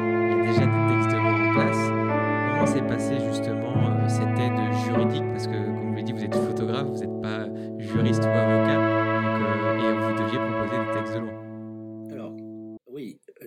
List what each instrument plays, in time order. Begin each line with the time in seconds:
Already playing: grand piano A3 F4 D5, cello F4, viola A4, violin D5
0.56 grand piano A2, cello E4
1.55 grand piano A3 G4 C#5, viola G4, violin C#5
2.09 cello D4
2.60 grand piano A3 G4 C#5, cello C#4, viola G4, violin C#5
3.74 grand piano A2, cello B3
4.95 grand piano A3 F#4 D5, cello A3, viola F#4, violin D5
6.32 grand piano A3 F#4 D5, viola F#4, violin D5
7.93 grand piano A2, cello A3, viola E4, violin C#5
8.02 grand piano A3
8.09 grand piano E4
8.16 grand piano C#5
8.22 grand piano E5